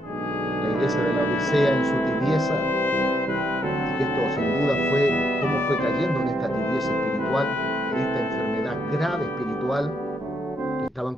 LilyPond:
<<
  \new Staff \with { instrumentName = "Trumpet" } { \time 3/4 \key a \minor \tempo 4 = 83 gis'4 e'2 | \key g \major c''4. b'8 a'4 | e''4. d''8 c''8 r8 | c''4 b'4 a'4 |
g'2 r4 | }
  \new Staff \with { instrumentName = "Flugelhorn" } { \time 3/4 \key a \minor d'2 c'4 | \key g \major c'8 c'8 c'8 c'8 c'8 c'8 | b8 b8 b8 b8 c'8 c'8 | c'8 c'8 c'8 c'8 c'8 c'8 |
b8 b8 b8 b8 a8 c''8 | }
  \new Staff \with { instrumentName = "French horn" } { \clef bass \time 3/4 \key a \minor gis2 a4 | \key g \major g8 g8 g8 g8 fis8 fis8 | g8 g8 g8 g8 g8 g8 | a8 a8 a8 a8 a8 a8 |
g8 g8 g8 g8 fis8 c'8 | }
  \new Staff \with { instrumentName = "Euphonium" } { \clef bass \time 3/4 \key a \minor d2 e4 | \key g \major e8 e8 e8 e8 d8 d8 | b,8 b,8 b,8 b,8 e8 e8 | e8 e8 e8 e8 e8 e8 |
d8 d8 d8 d8 d8 d8 | }
  \new Staff \with { instrumentName = "Tuba" } { \clef bass \time 3/4 \key a \minor b,,2 c,4 | \key g \major c,8 c,8 c,8 c,8 d,8 d,8 | e,8 e,8 e,8 e,8 c,8 c,8 | c,8 c,8 c,8 c,8 c,8 c,8 |
d,8 d,8 d,8 d,8 d,8 d,8 | }
>>